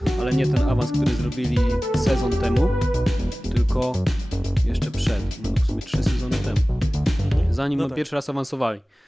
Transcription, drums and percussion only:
0.06 kick, snare, closed hi-hat
0.19 closed hi-hat
0.31 closed hi-hat
0.44 closed hi-hat
0.56 kick, closed hi-hat
0.81 closed hi-hat, high tom
0.94 closed hi-hat
1.06 kick, snare, closed hi-hat
1.19 closed hi-hat
1.32 closed hi-hat
1.44 closed hi-hat
1.56 kick, closed hi-hat
1.70 closed hi-hat
1.82 closed hi-hat
1.94 closed hi-hat, high tom
2.07 kick, snare, closed hi-hat
2.19 closed hi-hat
2.32 closed hi-hat
2.44 closed hi-hat
2.57 kick, closed hi-hat
2.81 kick, closed hi-hat, high tom
2.94 closed hi-hat
3.06 kick, snare, closed hi-hat
3.19 closed hi-hat
3.32 closed hi-hat
3.44 closed hi-hat
3.57 kick, closed hi-hat
3.69 closed hi-hat
3.82 closed hi-hat
3.94 closed hi-hat
4.07 kick, snare, closed hi-hat
4.19 closed hi-hat
4.31 closed hi-hat
4.44 closed hi-hat
4.57 kick, closed hi-hat
4.82 closed hi-hat, high tom
4.94 closed hi-hat
5.07 kick, snare, closed hi-hat
5.19 closed hi-hat
5.31 closed hi-hat
5.44 closed hi-hat
5.57 kick, closed hi-hat
5.69 closed hi-hat
5.81 closed hi-hat
5.94 closed hi-hat, high tom
6.06 kick, snare, closed hi-hat
6.19 closed hi-hat
6.31 snare, closed hi-hat
6.44 closed hi-hat
6.56 kick, closed hi-hat
6.81 kick, closed hi-hat, high tom
6.94 closed hi-hat
7.06 kick, snare, closed hi-hat
7.19 closed hi-hat
7.32 kick

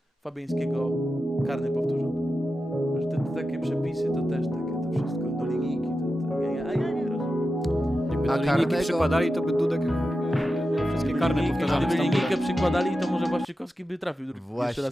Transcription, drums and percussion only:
0.49 closed hi-hat
0.72 closed hi-hat
0.94 closed hi-hat
1.17 closed hi-hat
1.39 snare, closed hi-hat
1.62 closed hi-hat
1.83 closed hi-hat
2.07 closed hi-hat
2.28 closed hi-hat
2.51 closed hi-hat
2.73 closed hi-hat
2.96 closed hi-hat
3.17 snare, closed hi-hat
3.40 closed hi-hat
3.62 closed hi-hat
3.85 closed hi-hat
4.07 closed hi-hat
4.30 closed hi-hat
4.51 closed hi-hat
4.74 closed hi-hat
4.96 snare, closed hi-hat
5.19 closed hi-hat
5.41 closed hi-hat
5.64 closed hi-hat
5.86 closed hi-hat
6.09 closed hi-hat
6.31 closed hi-hat
6.54 closed hi-hat
6.75 snare, closed hi-hat
6.99 closed hi-hat
7.20 closed hi-hat
7.43 closed hi-hat
7.65 closed hi-hat
7.88 closed hi-hat
8.09 closed hi-hat
8.32 closed hi-hat
8.54 snare, closed hi-hat
8.77 closed hi-hat
8.99 closed hi-hat
9.22 closed hi-hat
9.44 closed hi-hat
9.67 closed hi-hat
9.89 closed hi-hat
10.12 closed hi-hat
10.33 snare, closed hi-hat
10.56 closed hi-hat
10.78 closed hi-hat
11.01 closed hi-hat
11.23 closed hi-hat
11.46 closed hi-hat
11.68 closed hi-hat
11.91 closed hi-hat
12.12 snare, closed hi-hat
12.36 closed hi-hat
12.57 closed hi-hat
12.81 closed hi-hat
13.02 closed hi-hat
13.25 closed hi-hat

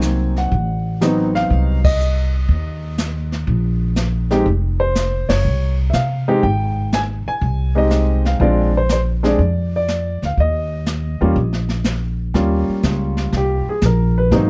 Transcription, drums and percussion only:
0.02 snare, hi-hat pedal
0.36 snare
0.52 brush sweep, kick
1.01 snare, hi-hat pedal
1.36 snare
1.50 brush sweep, kick
1.84 kick, ride
1.99 hi-hat pedal
2.49 brush sweep, kick
2.98 snare, hi-hat pedal
3.32 snare
3.47 brush sweep, kick
3.96 snare, hi-hat pedal
4.31 snare
4.46 brush sweep, kick
4.95 snare, hi-hat pedal
5.29 snare, ride
5.44 brush sweep
5.93 snare, hi-hat pedal
6.43 brush sweep, kick
6.93 snare, hi-hat pedal
7.42 brush sweep, kick
7.91 snare, hi-hat pedal
8.25 snare
8.40 brush sweep, kick
8.89 snare, hi-hat pedal
9.24 snare
9.39 brush sweep, kick
9.88 snare, hi-hat pedal
10.23 snare
10.37 brush sweep, kick
10.86 snare, hi-hat pedal
11.36 brush sweep, kick
11.53 snare
11.69 snare
11.84 snare, hi-hat pedal
12.34 brush sweep, kick, snare
12.83 kick, snare, hi-hat pedal
13.17 snare
13.32 brush sweep, kick, snare
13.82 kick, snare, hi-hat pedal
14.31 brush sweep, kick, snare

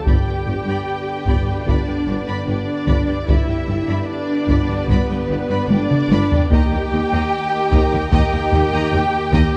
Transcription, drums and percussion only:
0.07 taiko
1.28 taiko
1.68 taiko
2.88 taiko
3.28 taiko
4.49 taiko
4.90 taiko
5.70 taiko high
5.91 taiko mid
6.12 taiko high
6.32 taiko low
6.52 taiko
7.72 taiko
7.93 taiko low
8.13 taiko
8.33 taiko low
8.52 taiko low
8.93 taiko low
9.34 taiko

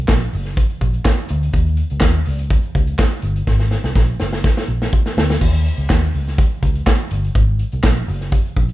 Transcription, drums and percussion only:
0.08 kick, snare, clap
0.22 closed hi-hat
0.33 open hi-hat
0.45 snare, closed hi-hat
0.57 kick, closed hi-hat
0.70 closed hi-hat
0.81 kick, closed hi-hat
0.94 closed hi-hat
1.05 kick, snare, clap
1.29 closed hi-hat
1.43 closed hi-hat
1.53 kick, closed hi-hat
1.66 closed hi-hat
1.77 closed hi-hat
1.90 closed hi-hat
2.00 kick, snare, clap
2.26 open hi-hat
2.39 closed hi-hat
2.50 kick, closed hi-hat
2.63 closed hi-hat
2.75 kick, closed hi-hat
2.87 closed hi-hat
2.98 kick, snare, clap
3.12 closed hi-hat
3.22 closed hi-hat
3.36 closed hi-hat
3.47 kick, snare
3.60 snare
3.71 snare
3.84 snare
3.95 kick, snare
4.20 snare
4.33 snare
4.44 kick, snare
4.57 snare
4.82 snare
4.93 kick
5.06 snare
5.18 snare
5.30 snare
5.41 kick, crash
5.55 closed hi-hat
5.66 closed hi-hat
5.79 closed hi-hat
5.90 kick, snare, clap
6.04 closed hi-hat
6.14 open hi-hat
6.28 snare, closed hi-hat
6.38 kick, closed hi-hat
6.51 closed hi-hat
6.63 kick, closed hi-hat
6.75 closed hi-hat
6.87 kick, snare, clap
7.11 closed hi-hat
7.24 closed hi-hat
7.35 kick, closed hi-hat
7.59 closed hi-hat
7.72 closed hi-hat
7.83 kick, snare, clap
7.97 closed hi-hat
8.08 open hi-hat
8.21 snare, closed hi-hat
8.32 kick, closed hi-hat
8.45 closed hi-hat
8.56 kick, closed hi-hat
8.69 closed hi-hat

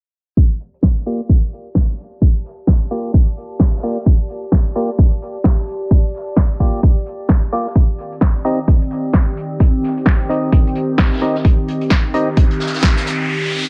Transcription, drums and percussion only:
0.37 kick, closed hi-hat
0.60 closed hi-hat
0.74 closed hi-hat
0.83 kick, snare
1.06 closed hi-hat
1.29 kick, closed hi-hat
1.44 closed hi-hat
1.53 closed hi-hat
1.75 kick, snare, closed hi-hat
1.99 closed hi-hat
2.21 kick, closed hi-hat
2.45 snare, closed hi-hat
2.59 closed hi-hat
2.67 kick, snare, closed hi-hat
2.81 closed hi-hat
2.91 closed hi-hat
3.14 kick, closed hi-hat
3.28 closed hi-hat
3.37 closed hi-hat
3.60 kick, snare, closed hi-hat
3.66 snare, closed hi-hat
3.74 snare, closed hi-hat
3.78 snare, closed hi-hat
3.83 closed hi-hat
3.97 snare
4.06 kick, closed hi-hat
4.29 closed hi-hat
4.43 closed hi-hat
4.52 kick, snare, closed hi-hat
4.76 closed hi-hat
4.98 kick, closed hi-hat
5.12 closed hi-hat
5.22 closed hi-hat
5.44 kick, snare, closed hi-hat
5.68 closed hi-hat
5.91 kick, closed hi-hat
6.14 snare, closed hi-hat
6.28 closed hi-hat
6.36 kick, snare, closed hi-hat
6.51 closed hi-hat
6.60 kick, closed hi-hat
6.83 kick, closed hi-hat
6.98 closed hi-hat
7.06 closed hi-hat
7.29 kick, snare, closed hi-hat
7.52 closed hi-hat
7.66 snare
7.76 kick, closed hi-hat
7.98 closed hi-hat
8.12 closed hi-hat
8.21 kick, snare, closed hi-hat
8.45 closed hi-hat
8.68 kick, closed hi-hat
8.82 closed hi-hat
8.91 closed hi-hat
9.13 kick, snare, closed hi-hat
9.37 closed hi-hat
9.60 kick, closed hi-hat
9.83 snare, closed hi-hat
9.97 closed hi-hat
10.06 kick, snare, closed hi-hat
10.20 closed hi-hat
10.30 closed hi-hat
10.52 kick, closed hi-hat
10.67 closed hi-hat
10.75 closed hi-hat
10.98 kick, snare, closed hi-hat
11.05 snare, closed hi-hat
11.12 snare, closed hi-hat
11.17 snare, closed hi-hat
11.21 closed hi-hat
11.35 snare
11.45 kick, closed hi-hat
11.68 closed hi-hat
11.81 closed hi-hat
11.90 kick, snare, closed hi-hat
12.14 closed hi-hat
12.37 kick, closed hi-hat
12.51 closed hi-hat
12.60 snare, closed hi-hat
12.66 snare, closed hi-hat
12.74 snare, closed hi-hat
12.79 snare, closed hi-hat
12.83 kick, snare, closed hi-hat
12.97 snare, closed hi-hat
13.06 snare, closed hi-hat

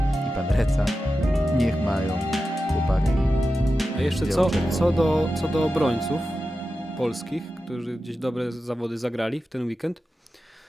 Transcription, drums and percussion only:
0.13 closed hi-hat
0.50 kick, closed hi-hat
0.68 kick, closed hi-hat
0.87 snare
1.23 kick, closed hi-hat
1.35 closed hi-hat
1.48 closed hi-hat
1.60 closed hi-hat
1.96 closed hi-hat
2.09 closed hi-hat
2.21 closed hi-hat
2.33 snare, closed hi-hat
2.45 closed hi-hat
2.57 closed hi-hat
2.69 closed hi-hat
2.88 kick
3.06 kick, closed hi-hat
3.25 kick
3.43 closed hi-hat
3.55 closed hi-hat
3.61 kick
3.67 closed hi-hat
3.80 snare
4.15 closed hi-hat
4.25 closed hi-hat
4.34 closed hi-hat
4.43 closed hi-hat
4.53 snare

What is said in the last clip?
i pan Reca. Niech mają chłopaki. A jeszcze co, co, do, co do obrońców polskich, którzy gdzieś dobre zawody zagrali w ten weekend,